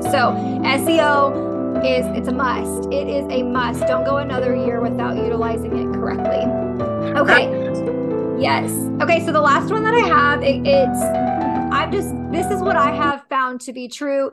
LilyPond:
<<
  \new Staff \with { instrumentName = "Felt piano" } { \time 3/4 \key e \minor \tempo 4 = 111 fis''4. e''8 d''4 | e''2~ e''8 r8 | r8 e''4 c''8 b'4 | a'4 g'8.~ g'32 fis''32 e''4 |
d''4 c''4 b'8 a'8~ | a'2 r4 | b'4. fis''8 e''16 fis''16 g''16 a''16 | g''4. fis''8 e''4 | }
  \new Staff \with { instrumentName = "Felt piano" } { \clef bass \time 3/4 \key e \minor \tuplet 3/2 { a,8 g8 c'8 e'8 g'8 c''8 g'8 e'8 c'8 } | \tuplet 3/2 { e,8 g8 b8 d'8 g'8 b'8 g'8 d'8 b8 } | \tuplet 3/2 { e,8 b,8 b8 b,8 g8 b,8 b8 b,8 fis'8 } | \tuplet 3/2 { e,8 b,8 b8 b,8 g8 b,8 b8 b,8 fis'8 } |
\tuplet 3/2 { a,8 e8 c'8 e8 g8 e8 c'8 e8 e'8 } | \tuplet 3/2 { a,8 e8 c'8 e8 g8 e8 c'8 e8 e'8 } | \tuplet 3/2 { e,8 b,8 b8 b,8 g8 b,8 b8 b,8 e'8 } | \tuplet 3/2 { e,8 b,8 b8 b,8 g8 b,8 b8 b,8 e'8 } | }
>>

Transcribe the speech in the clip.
So SEO is it's a must. It is a must. Don't go another year without utilizing it correctly. Okay. Perfect. Yes. Okay. So the last one that I have, it, it's, I'm just, this is what I have found to be true.